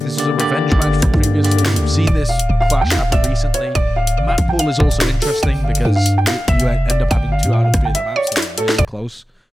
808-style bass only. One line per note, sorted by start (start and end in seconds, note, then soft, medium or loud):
0.72 1.01 G1 loud
1.03 1.13 G1 loud
1.14 1.78 G2 loud
1.77 1.94 D2 loud
1.92 2.07 G2 loud
2.07 2.30 D1 loud
2.29 2.41 E1 loud
2.40 2.49 D1 loud
2.49 2.83 D1 loud
2.82 2.99 F2 loud
2.97 3.12 D1 loud
3.12 3.53 D1 loud
3.75 4.19 D1 loud
4.17 4.30 A1 loud
4.28 4.38 D1 loud
4.38 4.58 A1 loud
4.80 5.20 D1 loud
5.43 5.83 G1 loud
5.85 6.25 G2 loud
6.48 7.08 F1 loud
7.11 7.45 G1 loud
7.43 7.72 A#2 loud
7.74 7.94 G1 loud
8.79 8.85 D1 loud